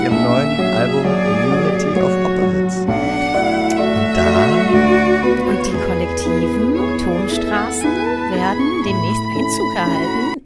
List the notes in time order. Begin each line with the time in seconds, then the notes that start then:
Already playing: A3 E4 C#5 F#5
0.11 A#1 C#4 E5
0.59 F#3 F#4 G#4 C#5
1.04 F#3 F#4 C#5 D5
1.51 F#3 F#4 C#5
1.95 F#3 F#4 C#5
1.99 F#4
2.42 F#3 F#4 C#5
2.88 B1 D4 F#5
3.34 A3 E4 F#4 D5
3.77 A3 F#4 D5 E5
4.25 A3 F#4 D5
4.73 D2 D5
5.22 B3 F#4 B4
5.47 C#5
5.72 E2 G#4 B4
6.25 B3 E4 G#4
6.75 B3 E4 G#4 C#5
7.04 D5
7.29 B3 E4 G#4 A4 E5
7.56 F#5
7.81 B3 E4 G#4 B4 G#5
8.06 A5
8.33 B3 E4 G#4 B5
8.59 C#6
8.85 A2 B5
9.35 C#4 E4 A4
9.86 C#4 E4 F#4 A4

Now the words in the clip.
ihrem neuen Album Unity of Opposites. Und da, Und die kollektiven Turmstraßen werden demnächst Einzug erhalten